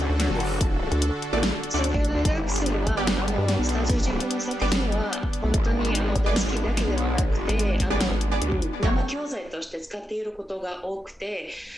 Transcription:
Already playing: supersaw synth D3 D4 F#4 A4
0.09 wobble bass D2
0.20 snare, closed hi-hat
0.30 wobble bass F#1
0.40 closed hi-hat
0.61 kick, closed hi-hat
0.92 wobble bass D2, closed hi-hat
1.02 closed hi-hat
1.22 closed hi-hat
1.33 wobble bass A1, synth stab A3 F#4 D5
1.43 snare, closed hi-hat
1.63 closed hi-hat
1.74 wobble bass D2, synth stab A3 F#4 D5
1.84 closed hi-hat
1.94 wobble bass A1, kick
2.05 closed hi-hat
2.15 wobble bass D2
2.25 wobble bass G1, supersaw synth G3 B3, kick, closed hi-hat
2.56 closed hi-hat
2.66 closed hi-hat
2.87 wobble bass G1, kick, closed hi-hat
2.97 synth stab B3 G4 D5
3.07 snare, closed hi-hat
3.18 wobble bass G1
3.28 closed hi-hat
3.38 wobble bass G2
3.48 snare, closed hi-hat
3.59 wobble bass B1
3.69 closed hi-hat
3.89 kick, closed hi-hat
4.20 closed hi-hat
4.31 closed hi-hat
4.51 closed hi-hat
4.61 wobble bass G1, synth stab B3 G4 D5
4.72 snare, closed hi-hat
4.92 closed hi-hat
5.13 closed hi-hat
5.23 kick
5.33 closed hi-hat
5.44 wobble bass B1
5.54 wobble bass G#1, supersaw synth G#3, kick, closed hi-hat
5.85 closed hi-hat
5.95 closed hi-hat
6.16 wobble bass G#1, kick, closed hi-hat
6.26 synth stab B3 G#4 D5
6.36 snare, closed hi-hat
6.46 wobble bass G#1
6.57 closed hi-hat
6.67 wobble bass G#1
6.77 snare, closed hi-hat
6.88 wobble bass B1
6.98 closed hi-hat
7.18 kick, closed hi-hat
7.49 wobble bass G#1, closed hi-hat
7.59 closed hi-hat
7.80 kick, closed hi-hat
7.90 wobble bass A1, synth stab B3 G#4 D5
8.00 snare, closed hi-hat
8.11 wobble bass G#1
8.21 closed hi-hat
8.31 synth stab B3 G#4 D5
8.42 wobble bass D2, closed hi-hat
8.52 kick
8.62 closed hi-hat
8.83 wobble bass F#1, supersaw synth F#3 F#4 A4 C#5, synth stab A3 F#4 C#5, kick

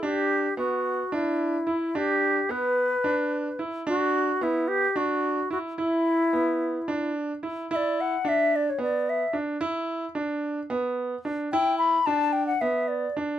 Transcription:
0.02 grand piano D4, flute G4
0.57 grand piano B3, flute F#4
1.12 grand piano D4, flute E4
1.67 grand piano E4
1.95 grand piano D4, flute G4
2.49 grand piano B3, flute B4
3.04 grand piano D4
3.59 grand piano E4
3.87 grand piano D4, flute F#4
4.41 grand piano B3, flute E4
4.68 flute G4
4.96 grand piano D4, flute F#4
5.50 grand piano E4, flute F#4
5.78 grand piano E4, flute E4
6.33 grand piano B3
6.88 grand piano D4
7.43 grand piano E4
7.71 grand piano E4, flute E5
7.76 flute D5
8.01 flute F#5
8.25 grand piano D4, flute E5
8.56 flute D5
8.70 flute C#5
8.79 grand piano B3, flute D5
9.09 flute E5
9.33 grand piano D4
9.61 grand piano E4
10.15 grand piano D4
10.70 grand piano B3
11.25 grand piano D4
11.52 grand piano E4, flute G5
11.78 flute B5
12.06 grand piano D4, flute A5
12.33 flute G5
12.47 flute F#5
12.61 grand piano B3, flute E5
12.88 flute D5
13.17 grand piano D4

